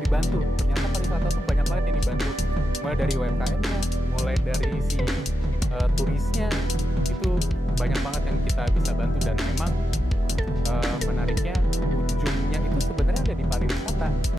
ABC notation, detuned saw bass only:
X:1
M:4/4
L:1/16
Q:1/4=167
K:Em
V:1 name="Detuned saw bass" clef=bass
E,,,3 E,,,12 z | E,,,8- E,,, z D,,,4 z2 | E,,,3 E,,,8- E,,,3 B,,,2 | E,,,8- E,,, z D,,,4 z2 |
E,,,3 E,,,12 z | E,,,8- E,,, z D,,,4 z2 | E,,,3 E,,,8- E,,,3 B,,,2 | E,,,8- E,,, z D,,,4 z2 |
E,,,3 E,,,12 z | E,,,8- E,,, z D,,,4 z2 |]